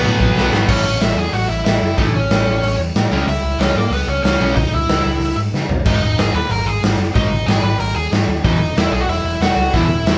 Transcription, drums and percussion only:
0.20 kick loud
0.38 snare medium
0.54 snare loud
0.69 kick loud
0.69 crash loud
1.01 snare loud
1.01 open hi-hat medium
1.33 open hi-hat medium
1.66 snare loud
1.66 open hi-hat medium
1.98 kick loud
1.98 open hi-hat medium
2.30 snare loud
2.30 open hi-hat medium
2.63 open hi-hat medium
2.95 snare loud
2.95 open hi-hat medium
3.28 open hi-hat medium
3.60 snare loud
3.60 open hi-hat medium
3.92 open hi-hat medium
4.24 snare loud
4.24 open hi-hat medium
4.57 kick loud
4.57 open hi-hat medium
4.89 snare loud
4.89 open hi-hat medium
5.21 open hi-hat medium
5.54 snare medium
5.69 floor tom medium
5.86 kick loud
5.86 crash loud
6.18 snare loud
6.18 open hi-hat medium
6.51 open hi-hat medium
6.83 snare loud
6.83 open hi-hat medium
7.16 kick loud
7.16 open hi-hat medium
7.48 snare loud
7.48 open hi-hat medium
7.80 open hi-hat medium
8.12 snare loud
8.12 open hi-hat medium
8.45 kick loud
8.45 open hi-hat medium
8.77 snare loud
8.77 open hi-hat medium
9.09 open hi-hat medium
9.42 snare loud
9.42 open hi-hat medium
9.74 kick loud
9.74 open hi-hat medium
10.06 snare loud
10.06 open hi-hat medium

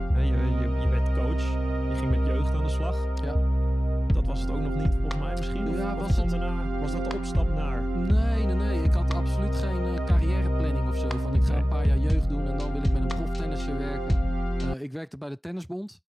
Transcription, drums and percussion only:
4.10 kick loud
4.85 kick medium
5.11 finger snap loud
6.10 kick loud
7.11 finger snap loud
7.35 kick medium
8.10 kick loud
8.85 kick loud
9.11 finger snap loud
10.10 kick loud
11.11 finger snap loud
11.35 kick medium
11.85 kick medium
12.10 kick loud
12.10 closed hi-hat medium
12.60 closed hi-hat medium
12.85 kick loud
12.85 closed hi-hat medium
13.10 finger snap loud
13.10 closed hi-hat medium
13.35 closed hi-hat medium
13.60 closed hi-hat medium
14.10 kick loud
14.10 closed hi-hat medium
14.60 closed hi-hat medium

